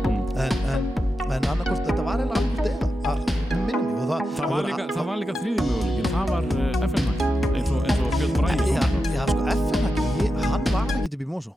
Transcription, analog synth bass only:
\new Staff \with { instrumentName = "Analog synth bass" } { \clef bass \time 4/4 \key gis \minor \tempo 4 = 130 fis,,8 fis,,8 fis,,8 fis,,8 fis,,8 fis,,8 fis,,8 fis,,8 | gis,,8 gis,,8 gis,,8 gis,,8 gis,,8 gis,,8 gis,,8 fis,,8 | r1 | b,,8 b,,8 b,,8 cis,8 b,,8 b,,8 b,,8 cis,8~ |
cis,8 cis,8 cis,8 cis,8 cis,8 cis,8 cis,8 fis,,8 | gis,,8 gis,,8 gis,,8 ais,,8 gis,,8 gis,,8 gis,,8 fis,,8 | }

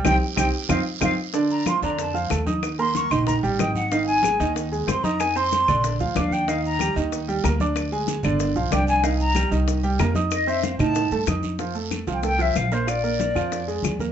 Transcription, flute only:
\new Staff \with { instrumentName = "Flute" } { \time 4/4 \key c \mixolydian \tempo 4 = 187 g''8 r8 g''8 r8 f''8 r8 f''8 r8 | \key c \dorian r8 bes''8 c'''8 bes''8 a''8 r4. | r8 c'''8 des'''8 c'''8 bes''8 r8 g''8 ges''8 | f''8 aes''4. r4 c'''8 bes''8 |
aes''8 c'''4. r4 f''8 g''8 | f''8 bes''4 r2 r8 | r2. g''8 aes''8 | f''8 bes''4 r2 r8 |
ees''8 e''8 f''8 a''4. r4 | \key f \major r4 \tuplet 3/2 { r4 g''8 } g''8 e''8 f''8 c''8 | d''2.~ d''8 r8 | }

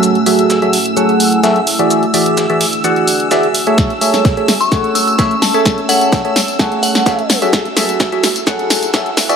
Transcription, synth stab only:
\new Staff \with { instrumentName = "Synth stab" } { \time 4/4 \key fis \minor \tempo 4 = 128 <fis fis' gis' a' e''>16 r16 <fis fis' gis' a' e''>8. <fis fis' gis' a' e''>16 r8 <fis fis' gis' a' fis''>4 <fis fis' gis' a' e''>16 r8 <e fis' gis' d'' e''>16~ | <e fis' gis' d'' e''>16 r16 <e fis' gis' d'' e''>8. <e fis' gis' d'' e''>16 r8 <e fis' gis' d'' fis''>4 <e fis' gis' d'' e''>16 r8 <a gis' a' cis'' e''>16~ | <a gis' a' cis'' e''>16 r16 <a gis' a' cis'' e''>8. <a gis' a' cis'' e''>16 r8 <a gis' a' cis'' fis''>4 <a gis' a' cis'' e''>16 r8 <a gis' a' cis'' e''>16~ | <a gis' a' cis'' e''>16 r16 <a gis' a' cis'' e''>8. <a gis' a' cis'' e''>16 r8 <a gis' a' cis'' fis''>4 <a gis' a' cis'' e''>16 r8 <fis fis' gis' a' e''>16~ |
<fis fis' gis' a' e''>16 r16 <fis fis' gis' a' e''>8. <fis fis' gis' a' e''>16 r8 <fis fis' gis' a' fis''>4 <fis fis' gis' a' e''>16 r8 <e fis' gis' d'' e''>16 | }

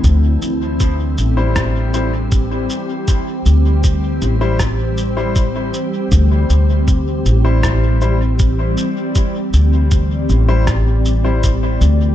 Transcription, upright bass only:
\new Staff \with { instrumentName = "Upright bass" } { \clef bass \time 4/4 \key c \major \tempo 4 = 79 d,8 d,4 a,,2 r8 | r8 d,4 a,,2 r8 | d,8 d,4 a,,2 r8 | r8 d,4 a,,2 d,8 | }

